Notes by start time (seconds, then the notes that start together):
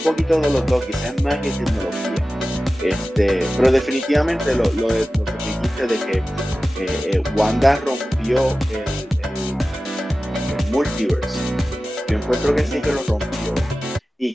Already playing: A3 B3 D4 F#4 G4 A4 B4 E5 F#5
0.06 closed hi-hat, cowbell
0.18 C2 G3 D4 E4 B4, kick, closed hi-hat
0.32 closed hi-hat
0.43 E4 B4 C5 D5, open hi-hat, cowbell
0.56 C2, closed hi-hat
0.68 kick, snare, closed hi-hat
0.81 E4 B4 C5 D5, closed hi-hat
0.92 G1, open hi-hat, cowbell
1.06 closed hi-hat
1.18 kick, closed hi-hat
1.31 C2 E4 B4 C5 D5, closed hi-hat, cowbell
1.43 open hi-hat
1.54 muted clean electric guitar stroke, closed hi-hat
1.66 G1 G3 B3 D4 E4 E5, kick, snare, closed hi-hat, cowbell
1.80 E4 B4 C5 D5, closed hi-hat
1.92 G3 B3 D4 E4, open hi-hat
2.05 closed hi-hat, cowbell
2.16 B1 A3 B3 D4 F#4 D5, kick, closed hi-hat
2.30 closed hi-hat
2.41 F#4 A4 B4 D5, open hi-hat, cowbell
2.55 B1, closed hi-hat
2.66 muted clean electric guitar stroke, kick, snare, closed hi-hat
2.79 F#4 A4 B4 D5, closed hi-hat
2.91 A1 B4, open hi-hat, cowbell
3.05 closed hi-hat
3.16 muted slap bass stroke, kick, closed hi-hat
3.28 B1 F#4 A4 B4 E5, closed hi-hat, cowbell
3.40 A3 B3 D4 F#4 B4, open hi-hat
3.53 muted clean electric guitar stroke, closed hi-hat
3.65 F#1, kick, snare, closed hi-hat, cowbell
3.78 F#4 A4 B4 D5, closed hi-hat
3.90 E4 F#4 C5 D5, open hi-hat
4.03 closed hi-hat, cowbell
4.14 A1 A3 C4 E4 F#4 D5, kick, closed hi-hat
4.28 closed hi-hat
4.40 E4 F#4 C5 D5, open hi-hat, cowbell
4.53 A1, closed hi-hat
4.64 muted clean electric guitar stroke, kick, snare, closed hi-hat
4.77 E4 F#4 C5 D5, closed hi-hat
4.89 A1, open hi-hat, cowbell
5.03 closed hi-hat
5.14 kick, closed hi-hat
5.27 A1 E4 F#4 C5 D5, closed hi-hat, cowbell
5.40 open hi-hat
5.52 muted clean electric guitar stroke, closed hi-hat
5.63 A3 C4 E4 F#4, kick, snare, closed hi-hat, cowbell
5.76 E4 F#4 C5 D5, closed hi-hat
5.88 A3 C4 E4 F#4, open hi-hat
6.01 closed hi-hat, cowbell
6.12 G1 A3 B3 D4 F#5, kick, closed hi-hat
6.27 closed hi-hat
6.38 F#4 G4 B4 D5, open hi-hat, cowbell
6.51 G1, closed hi-hat
6.63 kick, snare, closed hi-hat
6.75 F#4 G4 B4 D5, closed hi-hat
6.87 D2, open hi-hat, cowbell
7.02 closed hi-hat
7.12 muted slap bass stroke, kick, closed hi-hat
7.25 G1 F#4 G4 B4 D5, closed hi-hat, cowbell
7.37 A3 B3 D4 F#5, open hi-hat
7.50 muted clean electric guitar stroke, closed hi-hat
7.62 D2, kick, snare, closed hi-hat, cowbell
7.75 F#4 G4 B4 D5, closed hi-hat
7.87 open hi-hat
8.00 closed hi-hat, cowbell
8.11 C2 G3 D4 E4, kick, closed hi-hat
8.24 closed hi-hat
8.36 E4 B4 C5 D5, open hi-hat, cowbell
8.50 C2, closed hi-hat
8.61 muted clean electric guitar stroke, kick, snare, closed hi-hat
8.73 E4 B4 C5 E5, closed hi-hat
8.86 G1, open hi-hat, cowbell
8.99 closed hi-hat
9.11 kick, closed hi-hat
9.24 C2 E4 B4 C5 E5, closed hi-hat, cowbell
9.36 open hi-hat
9.48 muted clean electric guitar stroke, closed hi-hat
9.54 F#5
9.60 G1 G3 B3 D4 E4 E5, kick, snare, closed hi-hat, cowbell
9.73 E4 B4 C5 D5, closed hi-hat
9.85 G3 B3 D4 E4, open hi-hat
9.98 closed hi-hat, cowbell
10.09 B1 A3 B3 D4 F#4 D5, kick, closed hi-hat
10.23 closed hi-hat
10.34 F#4 A4 B4 D5, open hi-hat, cowbell
10.48 B1, closed hi-hat
10.59 muted clean electric guitar stroke, kick, snare, closed hi-hat
10.72 F#4 A4 B4 D5, closed hi-hat
10.85 A1 B4, open hi-hat, cowbell
10.98 closed hi-hat
11.03 C5
11.09 B4, muted slap bass stroke, kick, closed hi-hat
11.22 B1 F#4 A4 B4 D5, closed hi-hat, cowbell
11.34 A3 B3 D4 F#4, open hi-hat
11.47 muted clean electric guitar stroke, closed hi-hat
11.59 F#1, kick, snare, closed hi-hat, cowbell
11.72 F#4 A4 B4 D5, closed hi-hat
11.84 E4 F#4 C5 D5, open hi-hat
11.97 closed hi-hat, cowbell
12.07 A1 A3 C4 E4 F#4, kick, closed hi-hat
12.22 closed hi-hat
12.33 E4 F#4 C5 E5, open hi-hat, cowbell
12.46 A1, closed hi-hat
12.58 kick, snare, closed hi-hat
12.71 E4 F#4 C5 D5, closed hi-hat
12.83 A1, open hi-hat, cowbell
12.96 open hi-hat
13.08 kick, closed hi-hat
13.21 A1 E4 F#4 C5 D5, closed hi-hat, cowbell
13.32 snare, open hi-hat
13.45 muted clean electric guitar stroke, closed hi-hat
13.56 kick, snare, closed hi-hat, high tom, cowbell
13.70 E4 F#4 C5 D5, closed hi-hat, high tom
13.81 A3 C4 E4 F#4, open hi-hat
13.95 closed hi-hat, mid tom, cowbell